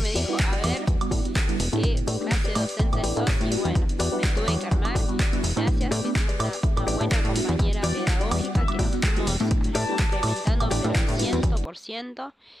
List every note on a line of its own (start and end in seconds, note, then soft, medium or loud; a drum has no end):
0.05 closed hi-hat medium
0.15 0.25 E2 loud
0.15 0.34 F#4 loud
0.15 0.34 G4 loud
0.15 0.34 D5 loud
0.15 open hi-hat loud
0.28 0.84 G3 medium
0.28 0.85 B3 medium
0.28 0.85 D4 medium
0.28 0.85 E4 medium
0.28 0.85 F#5 loud
0.39 kick loud
0.39 clap loud
0.39 closed hi-hat medium
0.52 0.82 F#4 medium
0.52 0.82 G4 medium
0.52 0.82 D5 loud
0.52 closed hi-hat medium
0.64 0.73 E2 loud
0.64 open hi-hat loud
0.64 high woodblock medium
0.77 closed hi-hat soft
0.87 0.97 E2 loud
0.87 0.97 G3 medium
0.87 0.98 B3 medium
0.87 0.98 E4 medium
0.87 0.98 F#4 medium
0.87 kick loud
0.87 closed hi-hat medium
1.00 1.21 G3 medium
1.00 1.22 B3 medium
1.00 1.22 D4 medium
1.00 1.22 E4 medium
1.00 1.22 F#4 loud
1.00 closed hi-hat medium
1.00 high woodblock medium
1.11 1.21 A2 medium
1.11 1.25 F#4 loud
1.11 1.25 G4 medium
1.11 1.25 D5 loud
1.11 kick medium
1.11 open hi-hat loud
1.24 1.33 G3 medium
1.24 1.34 B3 medium
1.24 1.34 D4 medium
1.24 1.34 E4 medium
1.24 1.34 F#4 medium
1.24 closed hi-hat soft
1.35 1.54 F#4 medium
1.35 1.54 G4 medium
1.35 1.54 A4 loud
1.35 kick loud
1.35 clap loud
1.35 closed hi-hat medium
1.48 1.57 G3 loud
1.48 1.57 B3 medium
1.48 1.58 D4 medium
1.48 1.58 E4 medium
1.48 1.58 F#4 loud
1.48 closed hi-hat soft
1.60 1.69 E1 medium
1.60 open hi-hat loud
1.72 2.02 A2 medium
1.72 2.17 A3 medium
1.72 2.17 B3 medium
1.72 2.17 D4 medium
1.72 2.18 E4 medium
1.72 2.18 G4 loud
1.72 muted clean electric guitar stroke soft
1.72 closed hi-hat soft
1.83 kick loud
1.83 closed hi-hat medium
1.97 closed hi-hat medium
2.07 2.17 A2 loud
2.07 2.26 G4 loud
2.07 2.26 B4 loud
2.07 2.26 D5 loud
2.07 open hi-hat loud
2.20 2.35 A3 medium
2.20 2.36 B3 medium
2.20 2.36 D4 medium
2.20 2.36 E4 medium
2.20 2.36 G4 medium
2.20 tambourine medium
2.31 kick loud
2.31 clap loud
2.31 closed hi-hat medium
2.44 2.74 G4 medium
2.44 2.74 B4 medium
2.44 2.74 D5 loud
2.44 closed hi-hat medium
2.55 2.65 A2 loud
2.55 open hi-hat loud
2.55 high woodblock medium
2.69 open hi-hat medium
2.79 2.89 A3 medium
2.79 2.90 B3 medium
2.79 2.90 D4 medium
2.79 2.90 E4 medium
2.79 2.90 G4 loud
2.79 kick loud
2.79 closed hi-hat medium
2.92 3.00 A1 medium
2.92 3.01 A3 loud
2.92 3.01 B3 medium
2.92 3.01 D4 medium
2.92 3.01 E4 medium
2.92 3.01 G4 loud
2.92 closed hi-hat medium
2.92 high woodblock medium
3.03 3.13 A1 loud
3.03 3.13 A3 medium
3.03 3.13 B3 medium
3.03 3.13 D4 medium
3.03 3.13 E4 medium
3.03 3.17 G4 loud
3.03 3.14 G4 loud
3.03 3.17 B4 loud
3.03 3.17 D5 loud
3.03 open hi-hat loud
3.03 tambourine medium
3.16 3.24 A2 loud
3.16 3.48 A3 loud
3.16 3.48 B3 medium
3.16 3.49 D4 medium
3.16 3.49 E4 medium
3.16 3.49 G4 loud
3.16 closed hi-hat soft
3.27 3.37 A1 medium
3.27 3.46 G4 loud
3.27 3.46 B4 medium
3.27 3.46 C#5 loud
3.27 kick loud
3.27 clap loud
3.27 closed hi-hat medium
3.41 3.57 A2 loud
3.41 closed hi-hat soft
3.50 4.09 G3 medium
3.50 4.09 B3 medium
3.50 4.09 D4 medium
3.50 4.10 E4 medium
3.50 4.10 F#4 medium
3.50 open hi-hat loud
3.64 3.72 E2 loud
3.64 muted clean electric guitar stroke soft
3.64 closed hi-hat soft
3.75 3.85 E2 loud
3.75 kick loud
3.75 closed hi-hat medium
3.89 closed hi-hat medium
3.99 4.09 E2 loud
3.99 4.18 F#4 loud
3.99 4.18 G4 loud
3.99 4.18 D5 loud
3.99 open hi-hat loud
3.99 tambourine medium
4.11 4.68 G3 medium
4.11 4.69 B3 medium
4.11 4.69 D4 medium
4.11 4.69 E4 medium
4.11 4.69 F#5 medium
4.11 tambourine medium
4.23 kick loud
4.23 clap loud
4.23 closed hi-hat medium
4.36 4.66 F#4 medium
4.36 4.66 G4 medium
4.36 4.66 C#5 loud
4.36 closed hi-hat soft
4.47 4.57 E2 loud
4.47 open hi-hat loud
4.47 tambourine loud
4.47 high woodblock medium
4.61 closed hi-hat soft
4.71 4.81 E2 medium
4.71 4.81 G3 medium
4.71 4.81 B3 medium
4.71 4.81 D4 medium
4.71 4.81 E4 medium
4.71 4.82 F#4 medium
4.71 kick loud
4.71 closed hi-hat medium
4.84 5.05 G3 medium
4.84 5.05 B3 medium
4.84 5.05 D4 medium
4.84 5.05 E4 medium
4.84 5.06 F#4 loud
4.84 closed hi-hat soft
4.84 high woodblock medium
4.95 5.05 A2 medium
4.95 5.08 F#4 loud
4.95 5.09 G4 loud
4.95 5.09 D5 loud
4.95 kick medium
4.95 open hi-hat loud
4.95 tambourine medium
5.08 5.17 G3 medium
5.08 5.17 B3 medium
5.08 5.18 D4 medium
5.08 5.18 E4 medium
5.08 5.18 F#4 medium
5.08 closed hi-hat soft
5.08 tambourine medium
5.19 5.38 F#4 medium
5.19 5.38 G4 medium
5.19 5.38 D5 loud
5.19 kick loud
5.19 clap loud
5.19 closed hi-hat medium
5.32 5.41 G3 loud
5.32 5.41 B3 medium
5.32 5.41 D4 medium
5.32 5.42 E4 medium
5.32 5.42 F#4 loud
5.32 closed hi-hat soft
5.43 5.53 E1 loud
5.43 open hi-hat loud
5.43 tambourine loud
5.56 5.86 A2 medium
5.56 6.01 A3 medium
5.56 6.01 B3 medium
5.56 6.01 D4 medium
5.56 6.02 E4 medium
5.56 6.02 G4 loud
5.56 muted clean electric guitar stroke soft
5.56 closed hi-hat soft
5.56 tambourine medium
5.67 kick loud
5.67 closed hi-hat medium
5.81 closed hi-hat medium
5.91 6.01 A2 loud
5.91 6.10 G4 loud
5.91 6.10 B4 medium
5.91 6.10 D5 loud
5.91 open hi-hat loud
5.91 tambourine loud
6.04 6.19 A3 medium
6.04 6.20 B3 medium
6.04 6.20 D4 medium
6.04 6.20 E4 medium
6.04 6.20 G4 loud
6.04 tambourine soft
6.15 kick loud
6.15 clap loud
6.15 closed hi-hat medium
6.28 6.58 G4 loud
6.28 6.58 B4 medium
6.28 6.58 D5 loud
6.28 closed hi-hat soft
6.39 6.49 A2 loud
6.39 open hi-hat loud
6.39 tambourine medium
6.39 high woodblock medium
6.52 open hi-hat medium
6.52 tambourine medium
6.63 6.73 A3 medium
6.63 6.73 B3 medium
6.63 6.73 D4 medium
6.63 6.74 E4 medium
6.63 6.74 G4 medium
6.63 kick loud
6.63 closed hi-hat medium
6.76 6.84 A1 medium
6.76 6.85 A3 loud
6.76 6.85 B3 medium
6.76 6.85 D4 medium
6.76 6.85 E4 medium
6.76 6.86 G4 loud
6.76 closed hi-hat soft
6.76 high woodblock medium
6.87 6.97 A1 loud
6.87 6.97 A3 medium
6.87 6.97 B3 medium
6.87 6.98 D4 medium
6.87 6.98 E4 medium
6.87 7.00 G4 loud
6.87 6.98 G4 medium
6.87 7.01 B4 loud
6.87 7.01 D5 loud
6.87 open hi-hat loud
6.87 tambourine medium
7.00 7.08 A2 loud
7.00 7.33 A3 loud
7.00 7.33 B3 medium
7.00 7.33 D4 medium
7.00 7.33 E4 medium
7.00 7.33 G4 loud
7.00 closed hi-hat soft
7.00 tambourine medium
7.11 7.21 A1 medium
7.11 7.30 G4 medium
7.11 7.30 B4 medium
7.11 7.30 D5 loud
7.11 kick loud
7.11 clap loud
7.11 closed hi-hat medium
7.25 7.41 A2 loud
7.25 closed hi-hat soft
7.35 7.93 G3 medium
7.35 7.93 B3 medium
7.35 7.94 D4 medium
7.35 7.94 E4 medium
7.35 7.94 F#4 medium
7.35 open hi-hat loud
7.35 tambourine loud
7.48 7.56 E2 medium
7.48 muted clean electric guitar stroke soft
7.48 closed hi-hat soft
7.48 tambourine medium
7.59 7.69 E2 loud
7.59 kick loud
7.59 closed hi-hat medium
7.73 closed hi-hat soft
7.83 7.93 E2 loud
7.83 8.02 F#4 loud
7.83 8.02 G4 medium
7.83 8.04 D5 medium
7.83 8.02 D5 loud
7.83 open hi-hat loud
7.83 tambourine medium
7.96 8.53 G3 medium
7.96 8.53 B3 medium
7.96 8.53 D4 medium
7.96 8.53 E4 medium
7.96 8.53 F#5 loud
7.96 tambourine medium
8.07 kick loud
8.07 clap loud
8.07 closed hi-hat medium
8.20 8.50 F#4 medium
8.20 8.50 G4 medium
8.20 8.50 D5 loud
8.20 closed hi-hat soft
8.31 8.41 E2 loud
8.31 open hi-hat loud
8.31 tambourine medium
8.31 high woodblock medium
8.44 closed hi-hat soft
8.44 tambourine medium
8.55 8.65 E2 medium
8.55 8.65 G3 medium
8.55 8.65 B3 medium
8.55 8.66 D4 medium
8.55 8.66 E4 medium
8.55 8.66 F#4 medium
8.55 8.75 E5 loud
8.55 kick loud
8.55 closed hi-hat medium
8.68 8.89 G3 medium
8.68 8.89 B3 medium
8.68 8.90 D4 medium
8.68 8.90 E4 medium
8.68 8.90 F#4 loud
8.68 closed hi-hat soft
8.68 high woodblock medium
8.79 8.89 A2 medium
8.79 8.92 F#4 loud
8.79 8.93 G4 loud
8.79 8.93 D5 loud
8.79 kick medium
8.79 open hi-hat loud
8.79 tambourine medium
8.92 9.01 G3 medium
8.92 9.02 B3 medium
8.92 9.02 D4 medium
8.92 9.02 E4 medium
8.92 9.02 F#4 medium
8.92 closed hi-hat soft
8.92 tambourine soft
9.03 9.22 F#4 medium
9.03 9.22 G4 medium
9.03 9.22 A4 loud
9.03 kick loud
9.03 clap loud
9.03 closed hi-hat medium
9.16 9.25 G3 loud
9.16 9.26 B3 medium
9.16 9.26 D4 medium
9.16 9.26 E4 medium
9.16 9.26 F#4 loud
9.16 closed hi-hat soft
9.27 9.37 E1 medium
9.27 open hi-hat loud
9.27 tambourine medium
9.40 9.70 A2 medium
9.40 9.85 A3 loud
9.40 9.85 B3 medium
9.40 9.85 D4 medium
9.40 9.85 E4 medium
9.40 9.86 G4 loud
9.40 muted clean electric guitar stroke soft
9.40 closed hi-hat soft
9.40 tambourine soft
9.51 kick loud
9.51 closed hi-hat medium
9.64 closed hi-hat medium
9.75 9.85 A2 loud
9.75 9.94 G4 loud
9.75 9.94 B4 loud
9.75 9.94 D5 loud
9.75 10.43 A5 loud
9.75 open hi-hat loud
9.75 tambourine medium
9.88 10.03 A3 medium
9.88 10.04 B3 medium
9.88 10.04 D4 medium
9.88 10.04 E4 medium
9.88 10.04 G4 medium
9.88 tambourine medium
9.99 kick loud
9.99 clap loud
9.99 closed hi-hat medium
10.12 10.42 G4 medium
10.12 10.42 B4 medium
10.12 10.42 D5 loud
10.12 closed hi-hat medium
10.23 10.33 A2 loud
10.23 open hi-hat loud
10.23 tambourine loud
10.23 high woodblock medium
10.36 open hi-hat medium
10.36 tambourine medium
10.47 10.57 A3 medium
10.47 10.57 B3 medium
10.47 10.57 D4 medium
10.47 10.58 E4 medium
10.47 10.58 G4 loud
10.47 kick loud
10.47 closed hi-hat medium
10.47 tambourine soft
10.60 10.68 A1 medium
10.60 10.69 A3 loud
10.60 10.69 B3 medium
10.60 10.69 D4 medium
10.60 10.69 E4 medium
10.60 10.69 G4 loud
10.60 closed hi-hat medium
10.60 high woodblock medium
10.71 10.81 A1 loud
10.71 10.81 A3 medium
10.71 10.81 B3 medium
10.71 10.81 D4 medium
10.71 10.81 E4 medium
10.71 10.84 G4 loud
10.71 10.82 G4 loud
10.71 10.84 B4 loud
10.71 10.85 D5 loud
10.71 open hi-hat loud
10.71 tambourine medium
10.84 10.92 A2 medium
10.84 11.17 A3 loud
10.84 11.17 B3 medium
10.84 11.17 D4 medium
10.84 11.17 E4 medium
10.84 11.17 G4 loud
10.84 closed hi-hat soft
10.84 tambourine soft
10.95 11.05 A1 medium
10.95 11.14 G4 medium
10.95 11.14 B4 medium
10.95 11.14 D5 loud
10.95 kick loud
10.95 clap loud
10.95 closed hi-hat medium
11.08 11.25 A2 loud
11.08 closed hi-hat medium
11.19 11.65 G3 medium
11.19 11.65 B3 medium
11.19 11.65 D4 medium
11.19 11.65 E4 medium
11.19 11.65 F#4 medium
11.19 open hi-hat loud
11.19 tambourine loud
11.32 11.40 E2 medium
11.32 muted clean electric guitar stroke soft
11.32 closed hi-hat soft
11.32 tambourine medium
11.43 11.52 E2 loud
11.43 kick loud
11.43 closed hi-hat medium
11.57 closed hi-hat medium